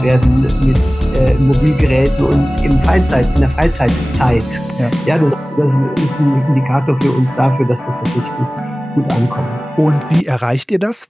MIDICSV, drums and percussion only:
0, 0, Header, 1, 2, 480
1, 0, Start_track
1, 0, Key_signature, 2, "minor"
1, 0, Tempo, 521739
1, 209, Time_signature, 4, 2, 24, 8
1, 9388, End_track
2, 0, Start_track
2, 0, Title_t, "Drums"
2, 89, Note_on_c, 9, 69, 44
2, 92, Note_on_c, 9, 42, 62
2, 99, Note_on_c, 9, 82, 33
2, 181, Note_off_c, 9, 69, 0
2, 184, Note_off_c, 9, 42, 0
2, 191, Note_off_c, 9, 82, 0
2, 209, Note_on_c, 9, 42, 50
2, 210, Note_on_c, 9, 36, 110
2, 216, Note_on_c, 9, 82, 44
2, 219, Note_on_c, 9, 69, 37
2, 301, Note_off_c, 9, 42, 0
2, 302, Note_off_c, 9, 36, 0
2, 308, Note_off_c, 9, 82, 0
2, 311, Note_off_c, 9, 69, 0
2, 338, Note_on_c, 9, 82, 31
2, 430, Note_off_c, 9, 82, 0
2, 451, Note_on_c, 9, 46, 96
2, 451, Note_on_c, 9, 69, 82
2, 458, Note_on_c, 9, 82, 84
2, 543, Note_off_c, 9, 46, 0
2, 543, Note_off_c, 9, 69, 0
2, 550, Note_off_c, 9, 82, 0
2, 574, Note_on_c, 9, 42, 64
2, 579, Note_on_c, 9, 69, 45
2, 581, Note_on_c, 9, 82, 34
2, 666, Note_off_c, 9, 42, 0
2, 671, Note_off_c, 9, 69, 0
2, 673, Note_off_c, 9, 82, 0
2, 690, Note_on_c, 9, 36, 101
2, 693, Note_on_c, 9, 42, 52
2, 695, Note_on_c, 9, 69, 32
2, 696, Note_on_c, 9, 38, 113
2, 700, Note_on_c, 9, 82, 47
2, 782, Note_off_c, 9, 36, 0
2, 785, Note_off_c, 9, 42, 0
2, 787, Note_off_c, 9, 69, 0
2, 788, Note_off_c, 9, 38, 0
2, 792, Note_off_c, 9, 82, 0
2, 931, Note_on_c, 9, 46, 90
2, 935, Note_on_c, 9, 69, 79
2, 938, Note_on_c, 9, 82, 77
2, 1023, Note_off_c, 9, 46, 0
2, 1027, Note_off_c, 9, 69, 0
2, 1030, Note_off_c, 9, 82, 0
2, 1052, Note_on_c, 9, 69, 52
2, 1053, Note_on_c, 9, 42, 66
2, 1060, Note_on_c, 9, 82, 37
2, 1144, Note_off_c, 9, 69, 0
2, 1145, Note_off_c, 9, 42, 0
2, 1152, Note_off_c, 9, 82, 0
2, 1170, Note_on_c, 9, 69, 37
2, 1171, Note_on_c, 9, 36, 107
2, 1172, Note_on_c, 9, 42, 52
2, 1179, Note_on_c, 9, 82, 46
2, 1262, Note_off_c, 9, 69, 0
2, 1263, Note_off_c, 9, 36, 0
2, 1264, Note_off_c, 9, 42, 0
2, 1271, Note_off_c, 9, 82, 0
2, 1300, Note_on_c, 9, 82, 30
2, 1392, Note_off_c, 9, 82, 0
2, 1401, Note_on_c, 9, 69, 88
2, 1412, Note_on_c, 9, 46, 100
2, 1419, Note_on_c, 9, 82, 81
2, 1493, Note_off_c, 9, 69, 0
2, 1504, Note_off_c, 9, 46, 0
2, 1511, Note_off_c, 9, 82, 0
2, 1530, Note_on_c, 9, 69, 48
2, 1533, Note_on_c, 9, 42, 65
2, 1540, Note_on_c, 9, 82, 34
2, 1622, Note_off_c, 9, 69, 0
2, 1625, Note_off_c, 9, 42, 0
2, 1632, Note_off_c, 9, 82, 0
2, 1650, Note_on_c, 9, 69, 38
2, 1651, Note_on_c, 9, 36, 101
2, 1652, Note_on_c, 9, 42, 52
2, 1654, Note_on_c, 9, 38, 110
2, 1658, Note_on_c, 9, 82, 45
2, 1742, Note_off_c, 9, 69, 0
2, 1743, Note_off_c, 9, 36, 0
2, 1744, Note_off_c, 9, 42, 0
2, 1746, Note_off_c, 9, 38, 0
2, 1750, Note_off_c, 9, 82, 0
2, 1884, Note_on_c, 9, 69, 81
2, 1892, Note_on_c, 9, 46, 98
2, 1899, Note_on_c, 9, 82, 83
2, 1976, Note_off_c, 9, 69, 0
2, 1984, Note_off_c, 9, 46, 0
2, 1991, Note_off_c, 9, 82, 0
2, 2006, Note_on_c, 9, 69, 47
2, 2013, Note_on_c, 9, 42, 66
2, 2020, Note_on_c, 9, 82, 34
2, 2098, Note_off_c, 9, 69, 0
2, 2105, Note_off_c, 9, 42, 0
2, 2112, Note_off_c, 9, 82, 0
2, 2127, Note_on_c, 9, 69, 36
2, 2132, Note_on_c, 9, 42, 51
2, 2139, Note_on_c, 9, 82, 44
2, 2219, Note_off_c, 9, 69, 0
2, 2224, Note_off_c, 9, 42, 0
2, 2231, Note_off_c, 9, 82, 0
2, 2261, Note_on_c, 9, 82, 30
2, 2353, Note_off_c, 9, 82, 0
2, 2371, Note_on_c, 9, 69, 91
2, 2372, Note_on_c, 9, 46, 98
2, 2379, Note_on_c, 9, 82, 80
2, 2463, Note_off_c, 9, 69, 0
2, 2464, Note_off_c, 9, 46, 0
2, 2471, Note_off_c, 9, 82, 0
2, 2485, Note_on_c, 9, 69, 48
2, 2494, Note_on_c, 9, 42, 69
2, 2500, Note_on_c, 9, 82, 34
2, 2577, Note_off_c, 9, 69, 0
2, 2586, Note_off_c, 9, 42, 0
2, 2592, Note_off_c, 9, 82, 0
2, 2610, Note_on_c, 9, 69, 38
2, 2612, Note_on_c, 9, 42, 53
2, 2615, Note_on_c, 9, 38, 123
2, 2619, Note_on_c, 9, 82, 46
2, 2702, Note_off_c, 9, 69, 0
2, 2704, Note_off_c, 9, 42, 0
2, 2707, Note_off_c, 9, 38, 0
2, 2711, Note_off_c, 9, 82, 0
2, 2740, Note_on_c, 9, 82, 31
2, 2832, Note_off_c, 9, 82, 0
2, 2851, Note_on_c, 9, 46, 95
2, 2854, Note_on_c, 9, 69, 82
2, 2858, Note_on_c, 9, 82, 77
2, 2943, Note_off_c, 9, 46, 0
2, 2946, Note_off_c, 9, 69, 0
2, 2950, Note_off_c, 9, 82, 0
2, 2971, Note_on_c, 9, 69, 48
2, 2973, Note_on_c, 9, 42, 68
2, 2980, Note_on_c, 9, 82, 36
2, 3063, Note_off_c, 9, 69, 0
2, 3065, Note_off_c, 9, 42, 0
2, 3072, Note_off_c, 9, 82, 0
2, 3092, Note_on_c, 9, 42, 56
2, 3092, Note_on_c, 9, 69, 36
2, 3099, Note_on_c, 9, 82, 45
2, 3184, Note_off_c, 9, 42, 0
2, 3184, Note_off_c, 9, 69, 0
2, 3191, Note_off_c, 9, 82, 0
2, 3219, Note_on_c, 9, 82, 30
2, 3311, Note_off_c, 9, 82, 0
2, 3329, Note_on_c, 9, 69, 80
2, 3332, Note_on_c, 9, 46, 101
2, 3338, Note_on_c, 9, 82, 81
2, 3421, Note_off_c, 9, 69, 0
2, 3424, Note_off_c, 9, 46, 0
2, 3430, Note_off_c, 9, 82, 0
2, 3443, Note_on_c, 9, 69, 43
2, 3452, Note_on_c, 9, 42, 64
2, 3459, Note_on_c, 9, 82, 34
2, 3535, Note_off_c, 9, 69, 0
2, 3544, Note_off_c, 9, 42, 0
2, 3551, Note_off_c, 9, 82, 0
2, 3563, Note_on_c, 9, 69, 37
2, 3571, Note_on_c, 9, 42, 52
2, 3574, Note_on_c, 9, 38, 113
2, 3578, Note_on_c, 9, 82, 42
2, 3655, Note_off_c, 9, 69, 0
2, 3663, Note_off_c, 9, 42, 0
2, 3666, Note_off_c, 9, 38, 0
2, 3670, Note_off_c, 9, 82, 0
2, 3699, Note_on_c, 9, 82, 31
2, 3791, Note_off_c, 9, 82, 0
2, 3804, Note_on_c, 9, 69, 75
2, 3810, Note_on_c, 9, 46, 94
2, 3817, Note_on_c, 9, 82, 80
2, 3896, Note_off_c, 9, 69, 0
2, 3902, Note_off_c, 9, 46, 0
2, 3909, Note_off_c, 9, 82, 0
2, 3923, Note_on_c, 9, 69, 44
2, 3932, Note_on_c, 9, 42, 70
2, 3938, Note_on_c, 9, 82, 33
2, 4015, Note_off_c, 9, 69, 0
2, 4024, Note_off_c, 9, 42, 0
2, 4030, Note_off_c, 9, 82, 0
2, 4050, Note_on_c, 9, 49, 74
2, 4142, Note_off_c, 9, 49, 0
2, 4531, Note_on_c, 9, 38, 111
2, 4623, Note_off_c, 9, 38, 0
2, 5491, Note_on_c, 9, 38, 108
2, 5583, Note_off_c, 9, 38, 0
2, 6450, Note_on_c, 9, 38, 111
2, 6542, Note_off_c, 9, 38, 0
2, 7410, Note_on_c, 9, 38, 110
2, 7502, Note_off_c, 9, 38, 0
2, 8371, Note_on_c, 9, 38, 111
2, 8463, Note_off_c, 9, 38, 0
2, 9331, Note_on_c, 9, 38, 104
2, 9388, Note_off_c, 9, 38, 0
2, 9388, End_track
0, 0, End_of_file